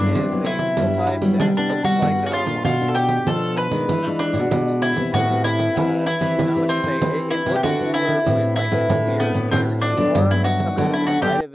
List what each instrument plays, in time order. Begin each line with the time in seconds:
Already playing: nylon-string guitar G2 D3 F#3, mandolin D4
0.00 nylon-string guitar B3 E4
0.14 nylon-string guitar C3, pandeiro
0.31 nylon-string guitar F#3 B3 E4, pandeiro
0.45 mandolin E4, pandeiro
0.59 pandeiro
0.77 nylon-string guitar G2 F#3 G3 B3 E4, pandeiro
0.93 pandeiro
1.07 pandeiro
1.22 nylon-string guitar F#3 G3 B3 E4, pandeiro
1.40 nylon-string guitar C3 G3, mandolin D4, pandeiro
1.56 nylon-string guitar B3 E4, mandolin D4, pandeiro
1.70 pandeiro
1.84 nylon-string guitar G3, mandolin F#4, pandeiro
2.02 nylon-string guitar G2 B3 E4, pandeiro
2.18 pandeiro
2.26 mandolin F#4
2.32 mandolin F4, pandeiro
2.46 nylon-string guitar A#2 A3 D4 F4, pandeiro
2.64 nylon-string guitar B2, mandolin F4, pandeiro
2.81 nylon-string guitar A3 D4 F4, pandeiro
2.88 mandolin A4
2.95 mandolin G4, pandeiro
3.09 pandeiro
3.26 nylon-string guitar B2 F3 A3 D4 F4, mandolin A4, pandeiro
3.43 pandeiro
3.56 mandolin B4, pandeiro
3.71 nylon-string guitar D#3 G#3 D4 F4, pandeiro
3.89 nylon-string guitar E3, pandeiro
4.06 nylon-string guitar G#3 D4 F4, pandeiro
4.19 mandolin D4, pandeiro
4.33 nylon-string guitar B2, pandeiro
4.51 nylon-string guitar B2 G#3 D4 F4, pandeiro
4.68 pandeiro
4.82 mandolin E4, pandeiro
4.96 nylon-string guitar E3 C4 G4 B4, pandeiro
5.13 nylon-string guitar A2 A3, mandolin F#4, pandeiro
5.30 nylon-string guitar C4 G4 B4, pandeiro
5.44 mandolin E4, pandeiro
5.60 pandeiro
5.76 nylon-string guitar E3 C4 G4 B4, pandeiro
5.93 pandeiro
6.06 mandolin E4, pandeiro
6.21 nylon-string guitar E3 C4 G4 B4, pandeiro
6.38 nylon-string guitar E3 A3, pandeiro
6.55 nylon-string guitar C4 G4 B4, pandeiro
6.69 mandolin C4, pandeiro
6.83 nylon-string guitar E3, pandeiro
7.01 nylon-string guitar E3 C4 G4 B4, pandeiro
7.18 pandeiro
7.31 mandolin E4, pandeiro
7.46 nylon-string guitar C3 C4 F#4 B4, pandeiro
7.56 mandolin G4
7.63 nylon-string guitar D3, mandolin F#4, pandeiro
7.79 nylon-string guitar C4 F#4 B4, pandeiro
7.94 mandolin E4, pandeiro
8.09 pandeiro
8.26 nylon-string guitar A2 C4 F#4 B4, pandeiro
8.43 pandeiro
8.56 mandolin E4, pandeiro
8.71 nylon-string guitar A2 C4 F#4 B4, pandeiro
8.89 nylon-string guitar A2 D3, pandeiro
9.06 nylon-string guitar C4 F#4 B4, pandeiro
9.20 mandolin B3, pandeiro
9.34 nylon-string guitar A2, pandeiro
9.51 nylon-string guitar A2 C4 F#4 B4, mandolin C4, pandeiro
9.69 pandeiro
9.81 mandolin D4, pandeiro
9.97 nylon-string guitar D3 F#3 B3 D4, pandeiro
10.15 nylon-string guitar G2, pandeiro
10.31 nylon-string guitar F#3 B3 D4, mandolin E4, pandeiro
10.44 mandolin F#4, pandeiro
10.60 pandeiro
10.77 nylon-string guitar D3 F#3 B3 D4, pandeiro
10.93 mandolin E4, pandeiro
11.07 mandolin F#4, pandeiro
11.22 nylon-string guitar D3 F#3 B3 D4, mandolin G4, pandeiro